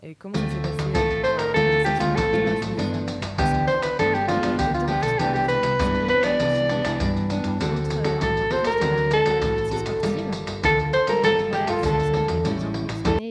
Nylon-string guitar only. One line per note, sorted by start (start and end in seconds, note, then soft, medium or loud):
0.34 0.92 D3 medium
0.34 0.90 A3 soft
0.34 0.90 C4 soft
0.34 0.90 F4 soft
0.95 1.53 A2 soft
0.95 1.51 A3 soft
0.95 1.51 C4 medium
0.95 1.51 F4 soft
1.56 2.13 D3 soft
1.56 1.81 A3 medium
1.56 1.81 C4 soft
1.56 1.82 F4 medium
1.86 1.95 A3 soft
1.86 1.95 C4 soft
1.86 1.95 F4 soft
2.00 2.26 A3 medium
2.00 2.26 C4 medium
2.00 2.27 F4 medium
2.16 2.74 A2 medium
2.32 2.42 A3 medium
2.32 2.42 C4 medium
2.32 2.43 F4 medium
2.46 2.72 A3 soft
2.46 2.72 C4 soft
2.46 2.72 F4 medium
2.77 3.35 G2 soft
2.77 3.16 F3 soft
2.77 3.16 B3 soft
2.77 3.17 D4 medium
3.38 3.95 D3 soft
3.38 3.77 F3 soft
3.38 3.77 B3 soft
3.38 3.77 D4 medium
3.99 4.56 G2 soft
3.99 4.17 F3 medium
3.99 4.17 B3 soft
3.99 4.17 D4 medium
4.29 4.38 F3 soft
4.29 4.38 B3 soft
4.29 4.38 D4 medium
4.43 4.84 F3 medium
4.43 4.84 B3 medium
4.43 4.84 D4 medium
4.59 5.16 D3 medium
4.88 5.14 F3 medium
4.88 5.14 B3 soft
4.88 5.15 D4 medium
5.20 5.77 C3 medium
5.20 5.59 E3 soft
5.20 5.59 B3 soft
5.20 5.59 D4 medium
5.81 6.38 G2 soft
5.81 6.21 E3 soft
5.81 6.21 B3 soft
5.81 6.21 D4 soft
6.24 6.35 E3 medium
6.24 6.35 B3 medium
6.24 6.36 D4 medium
6.41 6.98 C3 medium
6.41 6.66 E3 medium
6.41 6.66 B3 medium
6.41 6.67 D4 medium
6.70 6.81 E3 soft
6.70 6.81 B3 soft
6.70 6.81 D4 medium
6.85 7.26 E3 medium
6.85 7.26 B3 medium
6.85 7.26 D4 medium
7.02 7.59 G2 medium
7.31 7.56 E3 medium
7.31 7.57 B3 soft
7.31 7.57 D4 medium
7.61 8.19 D3 medium
7.61 8.02 C4 soft
7.61 8.02 F#4 soft
7.61 8.02 A4 medium
8.04 8.46 C4 soft
8.04 8.46 F#4 medium
8.04 8.47 A4 medium
8.22 8.79 A2 medium
8.51 8.77 C4 medium
8.51 8.77 F#4 soft
8.51 8.77 A4 soft
8.82 9.40 D3 medium
8.82 9.23 C4 soft
8.82 9.23 F#4 soft
9.26 9.68 C4 medium
9.26 9.68 F#4 medium
9.26 9.68 A4 medium
9.43 10.00 A2 medium
9.73 9.98 C4 soft
9.73 9.98 F#4 soft
9.73 9.99 A4 medium
10.03 10.61 G3 medium
10.03 10.59 A#3 soft
10.03 10.59 F4 soft
10.03 10.59 A4 soft
10.64 11.21 D3 soft
10.64 10.92 A#3 soft
10.64 10.92 F4 medium
10.64 10.92 A4 medium
11.08 11.19 A#3 soft
11.08 11.19 F4 medium
11.08 11.19 A4 medium
11.25 11.82 G3 medium
11.25 11.65 A#3 medium
11.25 11.66 F4 soft
11.25 11.66 A4 medium
11.69 12.10 A#3 medium
11.69 12.10 F4 medium
11.69 12.10 A4 medium
11.85 12.42 D3 medium
12.15 12.33 A#3 medium
12.15 12.33 F4 medium
12.15 12.33 A4 medium
12.45 13.03 A2 soft
12.45 12.84 G3 soft
12.45 12.85 C#4 medium
12.45 12.85 E4 medium
13.06 13.19 E3 soft
13.06 13.19 G3 soft
13.06 13.19 C#4 soft
13.06 13.19 E4 soft